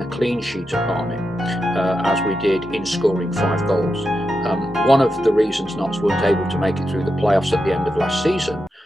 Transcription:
0.00 0.76 C#2 medium
0.00 0.77 C#3 medium
0.00 1.16 F3 medium
0.00 1.37 C#4 medium
0.00 0.29 F4 medium
0.00 0.72 A#4 medium
0.00 0.73 C#5 medium
0.00 0.72 F5 medium
0.00 2.03 A#5 loud
0.00 1.96 C#6 loud
0.10 0.50 A#3 medium
0.30 1.60 F4 medium
0.51 0.94 A#3 medium
0.72 3.42 A#1 medium
0.72 3.42 A#2 medium
0.72 3.42 A#4 medium
0.72 2.06 C#5 medium
0.72 2.06 F5 loud
0.95 3.14 A#3 medium
1.17 2.91 F3 medium
1.38 1.83 C#4 medium
1.38 1.78 F#5 loud
1.61 2.04 F4 medium
1.61 2.38 G#5 loud
1.84 2.25 C#4 medium
2.05 2.47 F4 medium
2.05 3.43 C#5 loud
2.05 3.35 F5 medium
2.05 3.42 A#5 loud
2.49 4.27 F4 medium
2.70 3.41 C#4 medium
2.92 3.81 F3 medium
3.16 3.42 A#3 medium
3.36 6.11 G#1 medium
3.36 6.11 G#2 medium
3.36 6.12 G#4 medium
3.36 6.12 C5 medium
3.36 4.74 F5 loud
3.60 5.85 G#3 medium
3.82 5.64 F3 medium
4.04 4.51 C4 medium
4.04 4.74 G#5 loud
4.28 4.73 F4 medium
4.28 5.05 A#5 loud
4.53 4.95 C4 medium
4.74 5.17 F4 medium
4.74 6.14 F5 medium
4.74 6.14 G#5 medium
4.74 6.13 C6 loud
4.97 5.41 C4 medium
5.18 6.12 F4 medium
5.42 6.13 C4 medium
5.65 6.13 F3 medium
5.86 6.12 G#3 medium
6.08 7.54 F#1 medium
6.08 7.54 F#2 medium
6.08 7.55 C#5 medium
6.08 7.99 F#5 medium
6.08 7.54 A#5 loud
6.32 7.98 F#3 medium
6.54 7.54 C#3 medium
6.78 7.24 C#4 medium
7.01 8.48 F#4 medium
7.26 7.54 C#4 medium
7.51 8.67 D#2 medium
7.51 8.34 G#5 medium
7.75 8.67 D#3 soft
7.99 8.67 F#3 medium
7.99 8.67 B4 medium
7.99 8.67 D#5 medium
7.99 8.67 F#5 medium
8.24 8.67 B3 soft
8.49 8.67 F#4 soft

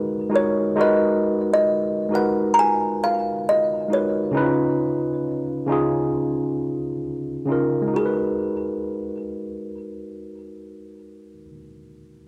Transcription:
0.00 0.30 G#3 medium
0.00 0.31 D#4 medium
0.00 0.32 F#4 medium
0.00 0.30 G#4 medium
0.00 0.34 A#4 medium
0.00 0.79 B4 medium
0.30 0.64 G#3 medium
0.30 0.65 D#4 medium
0.30 0.65 F#4 medium
0.34 0.66 A#4 medium
0.34 0.55 C#5 medium
0.34 0.67 C#5 medium
0.75 1.63 G#3 medium
0.75 1.64 D#4 medium
0.75 1.65 F#4 medium
0.80 1.66 A#4 medium
0.80 1.66 B4 loud
0.80 1.52 D#5 medium
1.54 2.15 D#5 loud
2.09 3.30 G#3 medium
2.09 3.31 D#4 medium
2.09 3.32 F#4 medium
2.14 3.33 A#4 medium
2.14 3.33 B4 medium
2.14 2.54 F#5 medium
2.54 2.58 A#5 medium
2.59 3.04 G#5 loud
3.04 3.49 F5 loud
3.49 3.94 D#5 medium
3.88 4.23 G#3 medium
3.88 4.23 D#4 medium
3.88 4.24 F#4 medium
3.93 4.25 A#4 medium
3.93 4.26 B4 medium
3.93 7.02 C#5 medium
4.31 5.20 C#3 medium
4.31 5.21 C#4 medium
4.31 5.22 D#4 medium
4.36 4.44 E4 medium
4.36 5.23 B4 loud
4.42 5.26 F4 medium
5.66 6.88 C#3 medium
5.66 6.89 C#4 medium
5.66 6.89 D#4 medium
5.71 6.90 F4 medium
5.71 6.91 G#4 medium
7.46 7.80 C#3 medium
7.46 7.81 C#4 medium
7.46 7.82 D#4 medium
7.50 7.83 F4 medium
7.50 7.83 A#4 medium
7.82 11.32 G#3 medium
7.88 11.38 D#4 medium
7.94 11.44 F#4 medium
7.94 11.47 G#4 medium
8.00 11.50 A#4 medium
8.06 11.56 B4 medium

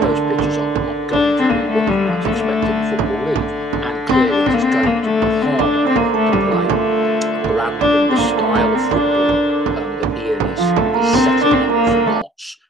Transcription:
0.00 1.13 D3 medium
0.00 0.95 D3 medium
0.00 3.74 D4 medium
0.00 2.75 A4 medium
0.00 1.81 C5 medium
0.00 1.36 D5 medium
0.00 0.82 E5 medium
0.00 frame drum medium
0.20 frame drum soft
0.38 frame drum medium
0.75 frame drum medium
1.12 5.60 D3 medium
1.12 1.40 D4 loud
1.12 frame drum medium
1.38 1.43 C4 loud
1.38 1.47 D4 medium
1.45 1.51 C4 medium
1.50 1.68 A#3 medium
1.50 frame drum medium
1.69 1.90 A3 medium
1.87 2.09 G3 medium
1.87 frame drum medium
2.07 2.24 F3 medium
2.25 2.34 A3 medium
2.25 frame drum medium
2.33 2.42 A#3 medium
2.41 3.19 A3 medium
2.62 frame drum medium
2.99 frame drum medium
3.36 frame drum medium
3.54 frame drum soft
3.73 frame drum medium
4.09 4.28 C4 loud
4.09 frame drum loud
4.30 4.48 D4 medium
4.46 4.55 C4 loud
4.46 frame drum medium
4.54 4.64 A#3 medium
4.62 4.88 C4 loud
4.62 frame drum soft
4.83 5.04 A#3 medium
4.83 frame drum medium
5.03 5.44 A3 medium
5.03 frame drum soft
5.22 frame drum medium
5.42 5.62 C4 medium
5.59 10.04 D3 medium
5.59 5.87 D4 loud
5.59 7.81 D5 medium
5.59 frame drum medium
5.77 frame drum soft
5.87 5.98 C4 loud
5.87 8.10 C5 medium
5.96 6.14 A#3 medium
5.96 6.20 A#4 medium
5.96 frame drum medium
6.14 6.34 A3 loud
6.14 6.71 A4 medium
6.32 6.53 G3 medium
6.32 frame drum medium
6.51 6.68 F3 medium
6.51 9.88 F4 medium
6.68 7.58 A3 medium
6.68 8.24 A4 medium
6.68 frame drum loud
6.89 frame drum soft
7.44 frame drum medium
7.81 8.07 D4 loud
7.81 8.92 D5 medium
7.81 frame drum medium
8.00 frame drum soft
8.10 8.18 C4 loud
8.10 10.75 C5 medium
8.18 8.29 A#3 medium
8.18 8.44 A#4 medium
8.18 frame drum medium
8.31 8.40 A#3 medium
8.38 8.77 A3 medium
8.38 8.63 A4 medium
8.55 10.82 A#4 medium
8.55 frame drum medium
8.75 8.92 C4 medium
8.91 9.81 D4 medium
8.91 11.39 D5 medium
8.91 frame drum medium
9.29 frame drum medium
9.47 frame drum soft
9.66 frame drum medium
10.03 12.22 D3 medium
10.03 frame drum medium
10.40 frame drum medium
10.58 10.79 F3 medium
10.58 12.22 F4 medium
10.76 10.95 A3 medium
10.76 11.00 A4 medium
10.76 frame drum loud
10.94 11.16 A#3 loud
10.94 11.69 A#4 medium
10.94 frame drum soft
11.13 11.42 C4 loud
11.13 11.51 C5 medium
11.13 frame drum loud
11.42 11.55 D4 loud
11.42 12.22 D5 loud
11.51 11.71 C4 medium
11.51 12.22 C5 medium
11.51 frame drum medium
11.70 12.08 A#3 loud
11.70 11.86 A#4 medium
11.87 12.13 A#4 medium
11.87 frame drum medium
12.06 12.22 A3 medium
12.06 12.22 A4 medium

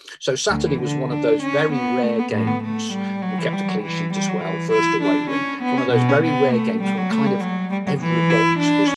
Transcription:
0.50 0.66 D2 medium
0.68 0.82 E3 medium
0.81 1.11 D3 medium
1.11 1.42 D4 medium
1.42 1.72 C#4 medium
1.73 2.02 B3 medium
2.03 2.17 A3 medium
2.19 2.33 B3 medium
2.33 2.47 A2 medium
2.48 2.62 B3 medium
2.63 2.92 A3 medium
2.92 3.21 G3 medium
3.22 3.37 F#3 medium
3.38 3.53 E3 medium
3.53 3.67 G3 medium
3.69 3.83 F#3 medium
3.82 4.12 E3 medium
4.13 4.27 G3 medium
4.29 4.43 F#3 medium
4.41 4.71 E3 medium
4.72 5.01 E4 medium
5.02 5.31 D4 medium
5.30 5.60 C#4 medium
5.62 5.77 B3 medium
5.78 5.93 C#4 medium
5.91 6.07 B2 loud
6.09 6.24 C#4 medium
6.23 6.52 B3 medium
6.53 6.82 A3 medium
6.81 6.96 G3 medium
6.98 7.11 F#3 medium
7.11 7.25 A3 loud
7.26 7.40 G3 medium
7.40 7.69 F#3 medium
7.71 7.77 G3 medium
7.87 7.92 F#3 medium
8.00 8.28 E3 medium
8.30 8.58 E4 loud
8.58 8.86 D4 loud
8.88 8.94 C#4 loud

